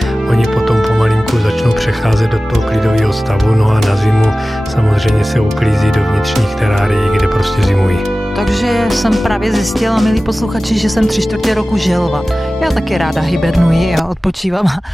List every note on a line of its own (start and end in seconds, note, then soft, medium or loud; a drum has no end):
0.01 1.24 C2 loud
0.01 1.25 C3 medium
0.01 0.82 G3 medium
0.01 0.82 A3 medium
0.01 0.82 C4 medium
0.01 0.82 E4 medium
0.01 0.45 E4 medium
0.01 1.28 A4 medium
0.01 0.83 A4 medium
0.01 1.27 G5 medium
0.01 1.27 C6 medium
0.01 5.05 E6 medium
0.01 kick loud
0.01 ride bell medium
0.06 0.43 G4 medium
0.44 1.26 E4 medium
0.44 1.30 A4 loud
0.44 ride bell soft
0.86 ride bell soft
1.27 1.67 E2 loud
1.27 2.51 E3 medium
1.27 2.08 G#3 medium
1.27 2.08 B3 medium
1.27 2.09 D4 medium
1.27 2.52 D4 medium
1.27 2.09 E4 medium
1.27 2.15 G#4 medium
1.27 2.09 B4 medium
1.27 2.55 B4 medium
1.27 2.54 G#5 medium
1.27 2.54 D6 medium
1.27 snare loud
1.27 clap loud
1.27 ride bell medium
1.32 1.93 B4 loud
1.71 2.10 A#1 loud
1.71 ride bell soft
1.95 2.14 A4 medium
2.12 2.52 B1 medium
2.12 2.54 G#4 medium
2.12 kick medium
2.12 ride bell soft
2.54 3.78 C2 loud
2.54 3.78 C3 medium
2.54 3.35 A3 medium
2.54 3.35 C4 medium
2.54 3.36 E4 medium
2.54 3.36 G4 medium
2.54 7.59 A4 medium
2.54 2.62 B4 medium
2.54 5.07 G5 medium
2.54 7.59 C6 medium
2.54 kick loud
2.54 ride bell medium
2.59 3.80 G3 medium
2.59 3.80 A3 medium
2.59 2.99 E4 medium
2.63 3.39 C5 medium
2.98 3.57 G4 loud
2.98 ride bell soft
3.40 kick medium
3.40 ride bell soft
3.82 4.21 B1 loud
3.82 4.62 A3 medium
3.82 4.63 C4 medium
3.82 4.63 E4 medium
3.82 5.06 E4 medium
3.82 4.63 G4 medium
3.82 4.64 G4 medium
3.82 4.63 A4 medium
3.82 snare loud
3.82 clap medium
3.82 ride bell medium
4.24 4.64 C2 medium
4.24 ride bell soft
4.66 5.06 C#2 medium
4.66 ride bell soft
4.70 5.91 A3 medium
4.70 5.36 C4 medium
4.70 5.36 F4 medium
5.08 6.32 D2 loud
5.08 6.32 D3 medium
5.08 5.89 A3 medium
5.08 5.89 C4 medium
5.08 5.89 D4 medium
5.08 5.15 E4 medium
5.08 5.90 C5 loud
5.08 10.14 F5 medium
5.08 10.14 D6 medium
5.08 kick loud
5.08 ride bell medium
5.16 5.93 F4 medium
5.51 6.75 C4 medium
5.51 6.75 F4 medium
5.51 ride bell soft
5.55 6.38 A4 loud
5.93 ride bell soft
6.35 6.75 C2 medium
6.35 7.17 A3 medium
6.35 7.17 C4 medium
6.35 7.17 D4 medium
6.35 7.17 F4 medium
6.35 7.17 C5 medium
6.35 snare loud
6.35 clap loud
6.35 ride bell medium
6.40 6.80 G4 loud
6.77 7.17 F1 medium
6.77 7.60 F4 medium
6.77 ride bell soft
6.81 7.61 C4 medium
6.81 7.65 A4 loud
7.19 7.59 F#1 medium
7.19 kick medium
7.19 ride bell soft
7.62 8.86 G1 loud
7.62 8.86 G2 medium
7.62 8.43 G3 medium
7.62 8.43 B3 medium
7.62 8.44 D4 medium
7.62 9.72 D4 medium
7.62 8.44 F4 medium
7.62 9.72 F4 medium
7.62 10.15 G4 medium
7.62 8.44 B4 medium
7.62 10.15 B5 medium
7.62 kick loud
7.62 ride bell medium
7.67 9.73 B4 medium
8.05 ride bell soft
8.48 kick medium
8.48 ride bell soft
8.89 9.29 F1 medium
8.89 9.70 G3 medium
8.89 9.70 B3 medium
8.89 9.71 D4 medium
8.89 9.71 F4 medium
8.89 9.71 B4 medium
8.89 snare medium
8.89 clap loud
9.11 snare medium
9.31 9.71 A#1 medium
9.54 snare medium
9.74 10.13 B1 medium
9.74 snare medium
9.97 snare medium
10.15 10.98 C2 medium
10.15 10.73 E3 soft
10.15 14.00 G3 medium
10.15 10.73 A3 soft
10.15 14.00 A3 medium
10.15 12.68 C4 medium
10.15 10.73 D4 medium
10.15 12.68 E4 medium
10.15 14.00 A4 medium
10.15 14.00 E5 medium
10.15 14.00 G5 medium
10.15 12.68 A5 medium
10.15 12.68 C6 medium
10.15 kick medium
10.15 closed hi-hat medium
10.60 closed hi-hat soft
11.02 11.41 B1 medium
11.02 12.11 A4 medium
11.02 closed hi-hat soft
11.43 12.25 C2 medium
11.43 snare medium
11.43 clap medium
11.43 closed hi-hat medium
11.86 closed hi-hat soft
12.08 12.30 C5 medium
12.28 12.67 C2 medium
12.28 13.17 E5 medium
12.28 kick medium
12.28 closed hi-hat soft
12.69 13.52 C#2 loud
12.69 13.27 G3 soft
12.69 13.27 B3 soft
12.69 14.00 C#4 medium
12.69 13.28 C#4 medium
12.69 14.00 E4 medium
12.69 14.00 A5 medium
12.69 14.00 C#6 medium
12.69 kick medium
12.69 closed hi-hat medium
13.12 13.36 C#5 medium
13.12 closed hi-hat soft
13.36 13.45 D5 medium
13.55 13.95 B1 medium
13.55 14.00 E5 medium
13.55 kick medium
13.55 closed hi-hat soft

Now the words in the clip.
oni potom pomalinku začnou přecházet do toho klidového stavu, no a na zimu samozřejmě se uklízí do vnitřních terárií, kde prostě zimují. Takže jsem právě zjistila, milí posluchači, že jsem tři čtvrtě roku želva. Já taky ráda hibernuji a odpočívám